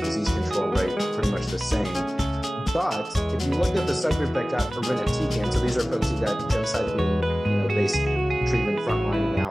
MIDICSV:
0, 0, Header, 1, 8, 480
1, 0, Start_track
1, 0, Key_signature, 4, "major"
1, 0, Tempo, 478469
1, 1237, Time_signature, 4, 2, 24, 8
1, 9479, End_track
2, 0, Start_track
2, 0, Title_t, "Clean electric guitar"
2, 0, Program_c, 0, 27
2, 0, Note_on_c, 0, 66, 58
2, 150, Note_off_c, 0, 66, 0
2, 266, Note_on_c, 0, 71, 72
2, 499, Note_off_c, 0, 71, 0
2, 509, Note_on_c, 0, 68, 66
2, 741, Note_off_c, 0, 68, 0
2, 758, Note_on_c, 0, 69, 71
2, 879, Note_off_c, 0, 69, 0
2, 883, Note_on_c, 0, 71, 61
2, 990, Note_off_c, 0, 71, 0
2, 998, Note_on_c, 0, 68, 65
2, 1226, Note_off_c, 0, 68, 0
2, 1236, Note_on_c, 0, 73, 74
2, 1465, Note_off_c, 0, 73, 0
2, 1614, Note_on_c, 0, 71, 64
2, 1713, Note_off_c, 0, 71, 0
2, 1725, Note_on_c, 0, 71, 64
2, 1845, Note_off_c, 0, 71, 0
2, 1857, Note_on_c, 0, 68, 56
2, 2081, Note_off_c, 0, 68, 0
2, 2200, Note_on_c, 0, 69, 76
2, 2428, Note_off_c, 0, 69, 0
2, 2446, Note_on_c, 0, 68, 68
2, 2671, Note_off_c, 0, 68, 0
2, 2691, Note_on_c, 0, 69, 71
2, 2808, Note_off_c, 0, 69, 0
2, 2930, Note_on_c, 0, 69, 68
2, 3153, Note_off_c, 0, 69, 0
2, 3162, Note_on_c, 0, 73, 73
2, 3389, Note_off_c, 0, 73, 0
2, 3534, Note_on_c, 0, 71, 64
2, 3630, Note_off_c, 0, 71, 0
2, 3642, Note_on_c, 0, 71, 68
2, 3764, Note_off_c, 0, 71, 0
2, 3778, Note_on_c, 0, 69, 61
2, 4002, Note_off_c, 0, 69, 0
2, 4122, Note_on_c, 0, 71, 81
2, 4350, Note_off_c, 0, 71, 0
2, 4363, Note_on_c, 0, 68, 70
2, 4590, Note_off_c, 0, 68, 0
2, 4601, Note_on_c, 0, 69, 74
2, 4724, Note_off_c, 0, 69, 0
2, 4730, Note_on_c, 0, 71, 63
2, 4836, Note_off_c, 0, 71, 0
2, 4845, Note_on_c, 0, 68, 68
2, 5072, Note_off_c, 0, 68, 0
2, 5086, Note_on_c, 0, 73, 75
2, 5312, Note_off_c, 0, 73, 0
2, 5454, Note_on_c, 0, 71, 69
2, 5552, Note_off_c, 0, 71, 0
2, 5564, Note_on_c, 0, 71, 69
2, 5686, Note_off_c, 0, 71, 0
2, 6042, Note_on_c, 0, 69, 73
2, 6271, Note_off_c, 0, 69, 0
2, 6287, Note_on_c, 0, 68, 71
2, 6513, Note_off_c, 0, 68, 0
2, 6529, Note_on_c, 0, 69, 74
2, 6649, Note_off_c, 0, 69, 0
2, 6658, Note_on_c, 0, 71, 63
2, 6760, Note_off_c, 0, 71, 0
2, 6764, Note_on_c, 0, 69, 66
2, 6991, Note_off_c, 0, 69, 0
2, 7009, Note_on_c, 0, 73, 82
2, 7233, Note_off_c, 0, 73, 0
2, 7249, Note_on_c, 0, 71, 79
2, 7473, Note_off_c, 0, 71, 0
2, 7474, Note_on_c, 0, 68, 73
2, 7705, Note_off_c, 0, 68, 0
2, 7721, Note_on_c, 0, 66, 74
2, 7948, Note_off_c, 0, 66, 0
2, 7961, Note_on_c, 0, 68, 84
2, 8083, Note_off_c, 0, 68, 0
2, 8092, Note_on_c, 0, 66, 70
2, 8318, Note_off_c, 0, 66, 0
2, 8330, Note_on_c, 0, 68, 70
2, 8557, Note_off_c, 0, 68, 0
2, 8569, Note_on_c, 0, 68, 72
2, 8796, Note_off_c, 0, 68, 0
2, 8803, Note_on_c, 0, 71, 68
2, 8910, Note_off_c, 0, 71, 0
2, 8922, Note_on_c, 0, 73, 81
2, 9147, Note_off_c, 0, 73, 0
2, 9155, Note_on_c, 0, 71, 79
2, 9383, Note_off_c, 0, 71, 0
2, 9402, Note_on_c, 0, 68, 73
2, 9479, Note_off_c, 0, 68, 0
2, 9479, End_track
3, 0, Start_track
3, 0, Title_t, "Alto saxophone"
3, 0, Program_c, 1, 65
3, 20, Note_on_c, 1, 52, 76
3, 378, Note_on_c, 1, 54, 73
3, 393, Note_off_c, 1, 52, 0
3, 607, Note_off_c, 1, 54, 0
3, 613, Note_on_c, 1, 56, 81
3, 717, Note_off_c, 1, 56, 0
3, 723, Note_on_c, 1, 59, 90
3, 962, Note_off_c, 1, 59, 0
3, 971, Note_on_c, 1, 56, 85
3, 1430, Note_off_c, 1, 56, 0
3, 1723, Note_on_c, 1, 63, 85
3, 1830, Note_off_c, 1, 63, 0
3, 1955, Note_on_c, 1, 61, 88
3, 2638, Note_off_c, 1, 61, 0
3, 3179, Note_on_c, 1, 56, 98
3, 3394, Note_off_c, 1, 56, 0
3, 3409, Note_on_c, 1, 54, 90
3, 4133, Note_on_c, 1, 52, 75
3, 4148, Note_off_c, 1, 54, 0
3, 4608, Note_off_c, 1, 52, 0
3, 4873, Note_on_c, 1, 56, 99
3, 5427, Note_off_c, 1, 56, 0
3, 5465, Note_on_c, 1, 54, 83
3, 5810, Note_on_c, 1, 52, 78
3, 5825, Note_off_c, 1, 54, 0
3, 6526, Note_off_c, 1, 52, 0
3, 6543, Note_on_c, 1, 73, 96
3, 6782, Note_on_c, 1, 71, 92
3, 6797, Note_off_c, 1, 73, 0
3, 7242, Note_off_c, 1, 71, 0
3, 7248, Note_on_c, 1, 71, 97
3, 7716, Note_on_c, 1, 68, 95
3, 7731, Note_off_c, 1, 71, 0
3, 8193, Note_on_c, 1, 66, 99
3, 8208, Note_off_c, 1, 68, 0
3, 8680, Note_on_c, 1, 68, 91
3, 8695, Note_off_c, 1, 66, 0
3, 8900, Note_off_c, 1, 68, 0
3, 8906, Note_on_c, 1, 66, 97
3, 9134, Note_off_c, 1, 66, 0
3, 9164, Note_on_c, 1, 64, 87
3, 9479, Note_off_c, 1, 64, 0
3, 9479, End_track
4, 0, Start_track
4, 0, Title_t, "Nylon-string guitar"
4, 0, Program_c, 2, 24
4, 0, Note_on_c, 2, 52, 55
4, 0, Note_on_c, 2, 59, 53
4, 287, Note_on_c, 2, 66, 57
4, 514, Note_on_c, 2, 47, 58
4, 760, Note_off_c, 2, 59, 0
4, 772, Note_on_c, 2, 59, 49
4, 999, Note_off_c, 2, 66, 0
4, 1011, Note_on_c, 2, 66, 53
4, 1210, Note_off_c, 2, 47, 0
4, 1211, Note_off_c, 2, 52, 0
4, 1218, Note_off_c, 2, 66, 0
4, 1239, Note_on_c, 2, 47, 64
4, 1245, Note_off_c, 2, 59, 0
4, 1246, Note_on_c, 2, 51, 51
4, 1257, Note_on_c, 2, 56, 56
4, 1263, Note_on_c, 2, 63, 56
4, 1270, Note_on_c, 2, 66, 57
4, 1469, Note_off_c, 2, 63, 0
4, 1481, Note_on_c, 2, 63, 51
4, 1719, Note_off_c, 2, 47, 0
4, 1726, Note_on_c, 2, 45, 55
4, 1958, Note_off_c, 2, 45, 0
4, 1962, Note_on_c, 2, 47, 58
4, 2174, Note_off_c, 2, 63, 0
4, 2177, Note_off_c, 2, 51, 0
4, 2182, Note_off_c, 2, 56, 0
4, 2186, Note_off_c, 2, 66, 0
4, 2200, Note_off_c, 2, 47, 0
4, 2204, Note_on_c, 2, 49, 67
4, 2461, Note_on_c, 2, 61, 55
4, 2680, Note_on_c, 2, 52, 51
4, 2682, Note_off_c, 2, 49, 0
4, 3133, Note_off_c, 2, 52, 0
4, 3144, Note_off_c, 2, 61, 0
4, 3161, Note_on_c, 2, 40, 65
4, 3401, Note_on_c, 2, 59, 55
4, 3644, Note_on_c, 2, 52, 58
4, 4131, Note_on_c, 2, 66, 62
4, 4368, Note_on_c, 2, 47, 57
4, 4602, Note_off_c, 2, 40, 0
4, 4615, Note_on_c, 2, 44, 55
4, 4843, Note_off_c, 2, 47, 0
4, 4847, Note_on_c, 2, 45, 54
4, 4848, Note_off_c, 2, 44, 0
4, 5057, Note_off_c, 2, 52, 0
4, 5061, Note_off_c, 2, 66, 0
4, 5082, Note_off_c, 2, 45, 0
4, 5086, Note_on_c, 2, 47, 65
4, 5323, Note_off_c, 2, 59, 0
4, 5334, Note_on_c, 2, 63, 53
4, 5563, Note_off_c, 2, 47, 0
4, 5567, Note_on_c, 2, 45, 58
4, 5805, Note_off_c, 2, 45, 0
4, 5813, Note_on_c, 2, 47, 59
4, 6022, Note_off_c, 2, 63, 0
4, 6048, Note_off_c, 2, 47, 0
4, 6055, Note_on_c, 2, 49, 67
4, 6300, Note_on_c, 2, 61, 58
4, 6518, Note_off_c, 2, 49, 0
4, 6530, Note_on_c, 2, 49, 56
4, 6761, Note_on_c, 2, 51, 58
4, 6766, Note_off_c, 2, 49, 0
4, 6984, Note_off_c, 2, 61, 0
4, 7002, Note_off_c, 2, 51, 0
4, 7006, Note_on_c, 2, 40, 72
4, 7012, Note_on_c, 2, 66, 66
4, 7248, Note_on_c, 2, 56, 57
4, 7478, Note_on_c, 2, 59, 57
4, 7714, Note_off_c, 2, 66, 0
4, 7726, Note_on_c, 2, 66, 72
4, 7937, Note_off_c, 2, 56, 0
4, 7937, Note_off_c, 2, 66, 0
4, 7959, Note_off_c, 2, 59, 0
4, 7961, Note_on_c, 2, 49, 75
4, 7962, Note_off_c, 2, 40, 0
4, 7970, Note_on_c, 2, 52, 60
4, 7975, Note_on_c, 2, 56, 56
4, 7981, Note_on_c, 2, 61, 57
4, 7987, Note_on_c, 2, 64, 68
4, 8203, Note_off_c, 2, 56, 0
4, 8215, Note_on_c, 2, 56, 59
4, 8432, Note_off_c, 2, 49, 0
4, 8445, Note_on_c, 2, 49, 64
4, 8677, Note_off_c, 2, 49, 0
4, 8681, Note_on_c, 2, 47, 57
4, 8896, Note_off_c, 2, 52, 0
4, 8899, Note_off_c, 2, 56, 0
4, 8901, Note_off_c, 2, 61, 0
4, 8911, Note_off_c, 2, 47, 0
4, 8915, Note_on_c, 2, 45, 75
4, 8922, Note_on_c, 2, 52, 62
4, 8931, Note_off_c, 2, 64, 0
4, 8931, Note_on_c, 2, 57, 60
4, 8937, Note_on_c, 2, 61, 60
4, 8942, Note_on_c, 2, 64, 74
4, 9160, Note_off_c, 2, 57, 0
4, 9172, Note_on_c, 2, 57, 59
4, 9399, Note_on_c, 2, 44, 65
4, 9479, Note_off_c, 2, 44, 0
4, 9479, Note_off_c, 2, 45, 0
4, 9479, Note_off_c, 2, 52, 0
4, 9479, Note_off_c, 2, 57, 0
4, 9479, Note_off_c, 2, 61, 0
4, 9479, Note_off_c, 2, 64, 0
4, 9479, End_track
5, 0, Start_track
5, 0, Title_t, "Trombone"
5, 0, Program_c, 3, 57
5, 30, Note_on_c, 3, 49, 61
5, 398, Note_on_c, 3, 51, 59
5, 413, Note_off_c, 3, 49, 0
5, 632, Note_off_c, 3, 51, 0
5, 638, Note_on_c, 3, 52, 68
5, 745, Note_off_c, 3, 52, 0
5, 763, Note_on_c, 3, 56, 74
5, 984, Note_off_c, 3, 56, 0
5, 1007, Note_on_c, 3, 51, 70
5, 1449, Note_off_c, 3, 51, 0
5, 1731, Note_on_c, 3, 59, 66
5, 1836, Note_off_c, 3, 59, 0
5, 1969, Note_on_c, 3, 57, 67
5, 2645, Note_off_c, 3, 57, 0
5, 3183, Note_on_c, 3, 52, 72
5, 3396, Note_off_c, 3, 52, 0
5, 3426, Note_on_c, 3, 47, 84
5, 4130, Note_off_c, 3, 47, 0
5, 4130, Note_on_c, 3, 47, 67
5, 4606, Note_off_c, 3, 47, 0
5, 4886, Note_on_c, 3, 51, 79
5, 5434, Note_off_c, 3, 51, 0
5, 5484, Note_on_c, 3, 51, 74
5, 5831, Note_on_c, 3, 49, 61
5, 5846, Note_off_c, 3, 51, 0
5, 6537, Note_off_c, 3, 49, 0
5, 6575, Note_on_c, 3, 57, 72
5, 6814, Note_on_c, 3, 56, 79
5, 6829, Note_off_c, 3, 57, 0
5, 7268, Note_off_c, 3, 56, 0
5, 7294, Note_on_c, 3, 56, 89
5, 7757, Note_on_c, 3, 52, 75
5, 7772, Note_off_c, 3, 56, 0
5, 8245, Note_on_c, 3, 49, 78
5, 8260, Note_off_c, 3, 52, 0
5, 8709, Note_on_c, 3, 52, 74
5, 8724, Note_off_c, 3, 49, 0
5, 8933, Note_off_c, 3, 52, 0
5, 8942, Note_on_c, 3, 49, 76
5, 9153, Note_off_c, 3, 49, 0
5, 9184, Note_on_c, 3, 49, 79
5, 9479, Note_off_c, 3, 49, 0
5, 9479, End_track
6, 0, Start_track
6, 0, Title_t, "Fingered electric bass"
6, 0, Program_c, 4, 33
6, 0, Note_on_c, 4, 40, 72
6, 107, Note_off_c, 4, 40, 0
6, 272, Note_on_c, 4, 40, 79
6, 472, Note_off_c, 4, 40, 0
6, 1236, Note_on_c, 4, 35, 74
6, 2031, Note_off_c, 4, 35, 0
6, 2201, Note_on_c, 4, 37, 80
6, 2398, Note_off_c, 4, 37, 0
6, 3159, Note_on_c, 4, 40, 78
6, 3954, Note_off_c, 4, 40, 0
6, 4123, Note_on_c, 4, 40, 82
6, 4321, Note_off_c, 4, 40, 0
6, 5083, Note_on_c, 4, 35, 79
6, 5877, Note_off_c, 4, 35, 0
6, 6042, Note_on_c, 4, 37, 82
6, 6241, Note_off_c, 4, 37, 0
6, 7007, Note_on_c, 4, 40, 85
6, 7401, Note_off_c, 4, 40, 0
6, 7478, Note_on_c, 4, 44, 88
6, 7876, Note_off_c, 4, 44, 0
6, 7964, Note_on_c, 4, 37, 95
6, 8358, Note_off_c, 4, 37, 0
6, 8438, Note_on_c, 4, 35, 85
6, 8636, Note_off_c, 4, 35, 0
6, 8921, Note_on_c, 4, 33, 91
6, 9315, Note_off_c, 4, 33, 0
6, 9390, Note_on_c, 4, 42, 90
6, 9479, Note_off_c, 4, 42, 0
6, 9479, End_track
7, 0, Start_track
7, 0, Title_t, "Shekere"
7, 42, Note_on_c, 9, 82, 62
7, 143, Note_off_c, 9, 82, 0
7, 280, Note_on_c, 9, 82, 76
7, 381, Note_off_c, 9, 82, 0
7, 422, Note_on_c, 9, 82, 22
7, 523, Note_off_c, 9, 82, 0
7, 531, Note_on_c, 9, 82, 60
7, 631, Note_off_c, 9, 82, 0
7, 770, Note_on_c, 9, 82, 79
7, 871, Note_off_c, 9, 82, 0
7, 895, Note_on_c, 9, 82, 23
7, 996, Note_off_c, 9, 82, 0
7, 1002, Note_on_c, 9, 82, 65
7, 1103, Note_off_c, 9, 82, 0
7, 1131, Note_on_c, 9, 82, 23
7, 1231, Note_off_c, 9, 82, 0
7, 1243, Note_on_c, 9, 82, 81
7, 1343, Note_off_c, 9, 82, 0
7, 1371, Note_on_c, 9, 82, 24
7, 1471, Note_off_c, 9, 82, 0
7, 1478, Note_on_c, 9, 82, 63
7, 1578, Note_off_c, 9, 82, 0
7, 1611, Note_on_c, 9, 82, 26
7, 1712, Note_off_c, 9, 82, 0
7, 1713, Note_on_c, 9, 82, 76
7, 1814, Note_off_c, 9, 82, 0
7, 1956, Note_on_c, 9, 82, 68
7, 2056, Note_off_c, 9, 82, 0
7, 2085, Note_on_c, 9, 82, 25
7, 2186, Note_off_c, 9, 82, 0
7, 2199, Note_on_c, 9, 82, 82
7, 2299, Note_off_c, 9, 82, 0
7, 2336, Note_on_c, 9, 82, 22
7, 2436, Note_off_c, 9, 82, 0
7, 2441, Note_on_c, 9, 82, 65
7, 2541, Note_off_c, 9, 82, 0
7, 2676, Note_on_c, 9, 82, 81
7, 2776, Note_off_c, 9, 82, 0
7, 2812, Note_on_c, 9, 82, 24
7, 2913, Note_off_c, 9, 82, 0
7, 2920, Note_on_c, 9, 82, 66
7, 3020, Note_off_c, 9, 82, 0
7, 3060, Note_on_c, 9, 82, 23
7, 3160, Note_off_c, 9, 82, 0
7, 3163, Note_on_c, 9, 82, 82
7, 3263, Note_off_c, 9, 82, 0
7, 3301, Note_on_c, 9, 82, 24
7, 3401, Note_off_c, 9, 82, 0
7, 3410, Note_on_c, 9, 82, 66
7, 3510, Note_off_c, 9, 82, 0
7, 3541, Note_on_c, 9, 82, 25
7, 3641, Note_off_c, 9, 82, 0
7, 3649, Note_on_c, 9, 82, 82
7, 3749, Note_off_c, 9, 82, 0
7, 3887, Note_on_c, 9, 82, 70
7, 3988, Note_off_c, 9, 82, 0
7, 4025, Note_on_c, 9, 82, 27
7, 4125, Note_off_c, 9, 82, 0
7, 4128, Note_on_c, 9, 82, 86
7, 4229, Note_off_c, 9, 82, 0
7, 4262, Note_on_c, 9, 82, 26
7, 4363, Note_off_c, 9, 82, 0
7, 4613, Note_on_c, 9, 82, 90
7, 4713, Note_off_c, 9, 82, 0
7, 4740, Note_on_c, 9, 82, 27
7, 4841, Note_off_c, 9, 82, 0
7, 4850, Note_on_c, 9, 82, 70
7, 4950, Note_off_c, 9, 82, 0
7, 4981, Note_on_c, 9, 82, 26
7, 5082, Note_off_c, 9, 82, 0
7, 5094, Note_on_c, 9, 82, 90
7, 5195, Note_off_c, 9, 82, 0
7, 5227, Note_on_c, 9, 82, 26
7, 5327, Note_off_c, 9, 82, 0
7, 5333, Note_on_c, 9, 82, 69
7, 5433, Note_off_c, 9, 82, 0
7, 5468, Note_on_c, 9, 82, 26
7, 5568, Note_off_c, 9, 82, 0
7, 5574, Note_on_c, 9, 82, 81
7, 5674, Note_off_c, 9, 82, 0
7, 5703, Note_on_c, 9, 82, 24
7, 5803, Note_off_c, 9, 82, 0
7, 5811, Note_on_c, 9, 82, 68
7, 5912, Note_off_c, 9, 82, 0
7, 5938, Note_on_c, 9, 82, 25
7, 6038, Note_off_c, 9, 82, 0
7, 6043, Note_on_c, 9, 82, 81
7, 6144, Note_off_c, 9, 82, 0
7, 6183, Note_on_c, 9, 82, 21
7, 6283, Note_off_c, 9, 82, 0
7, 6288, Note_on_c, 9, 82, 63
7, 6388, Note_off_c, 9, 82, 0
7, 6417, Note_on_c, 9, 82, 22
7, 6517, Note_off_c, 9, 82, 0
7, 6524, Note_on_c, 9, 82, 77
7, 6624, Note_off_c, 9, 82, 0
7, 6657, Note_on_c, 9, 82, 21
7, 6757, Note_off_c, 9, 82, 0
7, 6762, Note_on_c, 9, 82, 59
7, 6862, Note_off_c, 9, 82, 0
7, 6896, Note_on_c, 9, 82, 22
7, 6997, Note_off_c, 9, 82, 0
7, 9479, End_track
8, 0, Start_track
8, 0, Title_t, "Drums"
8, 272, Note_on_c, 9, 38, 59
8, 274, Note_on_c, 9, 36, 75
8, 372, Note_off_c, 9, 38, 0
8, 375, Note_off_c, 9, 36, 0
8, 756, Note_on_c, 9, 36, 76
8, 760, Note_on_c, 9, 38, 64
8, 857, Note_off_c, 9, 36, 0
8, 860, Note_off_c, 9, 38, 0
8, 1000, Note_on_c, 9, 38, 52
8, 1100, Note_off_c, 9, 38, 0
8, 1238, Note_on_c, 9, 36, 85
8, 1238, Note_on_c, 9, 38, 24
8, 1338, Note_off_c, 9, 36, 0
8, 1338, Note_off_c, 9, 38, 0
8, 1479, Note_on_c, 9, 38, 59
8, 1579, Note_off_c, 9, 38, 0
8, 1718, Note_on_c, 9, 36, 75
8, 1818, Note_off_c, 9, 36, 0
8, 1846, Note_on_c, 9, 38, 61
8, 1947, Note_off_c, 9, 38, 0
8, 2197, Note_on_c, 9, 38, 62
8, 2199, Note_on_c, 9, 36, 76
8, 2297, Note_off_c, 9, 38, 0
8, 2299, Note_off_c, 9, 36, 0
8, 2673, Note_on_c, 9, 38, 63
8, 2679, Note_on_c, 9, 36, 79
8, 2773, Note_off_c, 9, 38, 0
8, 2779, Note_off_c, 9, 36, 0
8, 3161, Note_on_c, 9, 36, 80
8, 3261, Note_off_c, 9, 36, 0
8, 3399, Note_on_c, 9, 38, 56
8, 3499, Note_off_c, 9, 38, 0
8, 3642, Note_on_c, 9, 36, 72
8, 3742, Note_off_c, 9, 36, 0
8, 3768, Note_on_c, 9, 38, 59
8, 3868, Note_off_c, 9, 38, 0
8, 4120, Note_on_c, 9, 38, 60
8, 4123, Note_on_c, 9, 36, 78
8, 4220, Note_off_c, 9, 38, 0
8, 4223, Note_off_c, 9, 36, 0
8, 4600, Note_on_c, 9, 38, 60
8, 4603, Note_on_c, 9, 36, 73
8, 4701, Note_off_c, 9, 38, 0
8, 4703, Note_off_c, 9, 36, 0
8, 4837, Note_on_c, 9, 38, 57
8, 4937, Note_off_c, 9, 38, 0
8, 5076, Note_on_c, 9, 38, 22
8, 5083, Note_on_c, 9, 36, 80
8, 5176, Note_off_c, 9, 38, 0
8, 5183, Note_off_c, 9, 36, 0
8, 5313, Note_on_c, 9, 38, 57
8, 5413, Note_off_c, 9, 38, 0
8, 5562, Note_on_c, 9, 36, 74
8, 5662, Note_off_c, 9, 36, 0
8, 5683, Note_on_c, 9, 38, 59
8, 5784, Note_off_c, 9, 38, 0
8, 6038, Note_on_c, 9, 38, 39
8, 6043, Note_on_c, 9, 36, 77
8, 6138, Note_off_c, 9, 38, 0
8, 6143, Note_off_c, 9, 36, 0
8, 6280, Note_on_c, 9, 48, 45
8, 6380, Note_off_c, 9, 48, 0
8, 6413, Note_on_c, 9, 48, 41
8, 6514, Note_off_c, 9, 48, 0
8, 6515, Note_on_c, 9, 47, 54
8, 6521, Note_on_c, 9, 36, 78
8, 6615, Note_off_c, 9, 47, 0
8, 6622, Note_off_c, 9, 36, 0
8, 6760, Note_on_c, 9, 43, 55
8, 6860, Note_off_c, 9, 43, 0
8, 6892, Note_on_c, 9, 43, 57
8, 6992, Note_off_c, 9, 43, 0
8, 9479, End_track
0, 0, End_of_file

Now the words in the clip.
Disease control rate pretty much the same. But if you looked at the subgroup that got irinotecan, so these are folks who got gemcitabine, you know, based treatment frontline and now